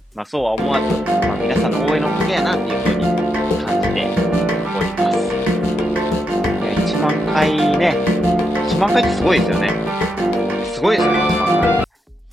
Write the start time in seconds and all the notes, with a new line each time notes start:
0.58 D2 F3 F4 F5, high bongo, high conga, long guiro
0.74 A3 A4 C5, high bongo, high conga, high timbale, claves
0.90 high bongo, high conga, low timbale, short guiro
1.05 G1 F3 F4 F5, high bongo, high conga, high timbale, short guiro
1.22 high bongo, high conga, low conga, high timbale, long guiro, claves
1.39 A#3 A#4 D5, high conga
1.55 A1 A#3 A#4 D5, high bongo, low bongo, high conga, high timbale, low timbale, short guiro
1.72 D3 D4 D5, high bongo, short guiro
1.88 high bongo, high conga, high timbale, long guiro, claves
2.04 G3 G4 A4, high bongo, high conga
2.20 high bongo, high conga, high timbale, low timbale, short guiro, claves
2.37 G1 F3 F4 F5, high bongo, high conga, high timbale, short guiro
2.52 A#3 A#4 D5, high bongo, high conga, long guiro
2.69 C2 A#3 A#4 D5, high conga, high timbale
2.85 D2, high bongo, low bongo, high conga, high timbale, low timbale, short guiro, claves
3.02 F3 F4 F5, high bongo, high conga, short guiro
3.18 F3 F4 F5, high bongo, high conga, long guiro
3.34 A3 A4 C5, high bongo, high conga, high timbale, claves
3.51 high bongo, high conga, low timbale, short guiro
3.66 G1 F3 F4 F5, high bongo, high conga, high timbale, short guiro
3.83 high bongo, high conga, low conga, high timbale, long guiro, claves
4.00 A#3 A#4 D5, high conga
4.16 A1 A#3 A#4 D5, high bongo, low bongo, high conga, high timbale, low timbale, short guiro
4.32 D3 D4 D5, high bongo, high conga, short guiro
4.49 high bongo, high conga, high timbale, long guiro, claves
4.65 G3 G4 A4, high bongo, high conga
4.81 high bongo, high conga, high timbale, low timbale, short guiro, claves
4.97 G1 F3 F4 F5, high bongo, high conga, high timbale, short guiro
5.14 A#3 A#4 D5, high bongo, high conga, long guiro
5.30 C2 A#3 A#4 D5, high conga, high timbale
5.46 D2, high bongo, low bongo, high conga, high timbale, low timbale, short guiro, claves
5.62 F3 F4 F5, high bongo, high conga, short guiro
5.79 F3 F4 F5, high bongo, high conga, long guiro
5.95 A3 A4 C5, high bongo, high conga, high timbale, claves
6.12 high bongo, high conga, low timbale, short guiro
6.27 G1 F3 F4 F5, high bongo, high conga, high timbale, short guiro
6.44 high bongo, high conga, low conga, high timbale, long guiro, claves
6.61 A#3 A#4 D5, high conga
6.76 A1 A#3 A#4 D5, high bongo, low bongo, high conga, high timbale, low timbale, short guiro
6.93 D3 D4 D5, high bongo, short guiro
7.09 high bongo, high conga, high timbale, long guiro, claves
7.26 G3 G4 A4, high bongo, high conga
7.42 high bongo, high conga, high timbale, low timbale, short guiro, claves
7.58 G1 F3 F4 F5, high bongo, high conga, high timbale, short guiro
7.74 A#3 A#4 D5, high bongo, high conga, long guiro
7.91 C2 A#3 A#4 D5, high conga, high timbale
8.06 D2, high bongo, low bongo, high conga, high timbale, low timbale, short guiro, claves
8.23 F3 F4 F5, high bongo, high conga, short guiro
8.39 F3 F4 F5, high bongo, high conga, long guiro
8.55 A3 A4 C5, high bongo, high conga, high timbale, claves
8.71 high bongo, high conga, low timbale, short guiro
8.87 G1 F3 F4 F5, high bongo, high conga, high timbale, short guiro
9.03 high bongo, high conga, low conga, high timbale, long guiro, claves
9.21 A#3 A#4 D5, high conga, low conga
9.36 A1 A#3 A#4 D5, high bongo, low bongo, high conga, high timbale, low timbale, short guiro
9.52 D3 D4 D5, high bongo, high conga, short guiro
9.68 high bongo, high conga, high timbale, long guiro, claves
9.85 G3 G4 A4, high bongo, high conga
10.01 high bongo, high conga, high timbale, low timbale, short guiro, claves
10.17 G1 F3 F4 F5, high bongo, high conga, high timbale, short guiro
10.33 A#3 A#4 D5, high bongo, high conga, long guiro
10.49 A#3 A#4 D5, high conga, high timbale
10.83 F3 F4 F5
10.97 D2 D3 F3 F4 D5 F5 D6, cowbell, high conga, low agogo, long guiro
11.14 A3 A4 C5, high conga, low agogo, claves
11.29 cowbell, high conga, low timbale, low agogo, short guiro
11.46 G1 E3 F3 F4 F5, cowbell, high conga, short guiro
11.62 A#3 A#4 D5 F5, cowbell, high conga, low conga, low agogo, long guiro, claves
11.79 A#3 A#4 D5 E5 E6, high conga, low conga, low agogo